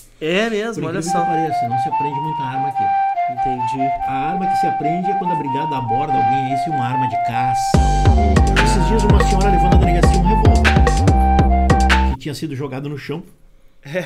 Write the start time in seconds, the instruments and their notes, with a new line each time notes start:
1.08 flute G5
1.49 flute F5
1.70 flute G5
1.91 flute A5
2.11 flute A#5
2.53 flute G5
2.74 flute G5
3.16 flute F5
3.37 flute G5
3.58 flute A5
3.78 flute F5
3.99 flute G5
4.41 flute G5
4.83 flute F5
5.03 flute G5
5.24 flute A5
5.45 flute A#5
5.87 flute G5
6.08 flute G5
6.49 flute F5
6.70 flute G5
6.91 flute A5
7.12 flute F5
7.33 flute G5
7.74 808-style bass G1, flute G5, kick, closed hi-hat, crash
8.05 808-style bass D2, kick
8.16 flute F5
8.36 808-style bass G1, flute G5, kick, cross-stick, closed hi-hat
8.47 closed hi-hat
8.57 flute A5, clap, closed hi-hat
8.78 flute A#5
8.99 closed hi-hat
9.10 808-style bass G1, kick
9.20 flute G5, cross-stick
9.30 closed hi-hat
9.41 flute G5, closed hi-hat
9.72 808-style bass G1, kick
9.82 808-style bass G1, flute F5
10.03 808-style bass G1, flute G5, kick, cross-stick, closed hi-hat
10.14 closed hi-hat
10.24 flute A5
10.45 808-style bass D2, flute F5, kick
10.55 closed hi-hat
10.66 flute G5, clap
10.76 808-style bass G1, kick
10.87 cross-stick, open hi-hat
10.97 808-style bass G2, closed hi-hat
11.07 808-style bass C2, flute G5, kick, closed hi-hat
11.39 808-style bass C2, kick
11.49 flute F5
11.70 808-style bass C2, flute G5, kick, cross-stick, closed hi-hat
11.80 closed hi-hat
11.91 flute A5, clap, closed hi-hat
12.12 flute A#5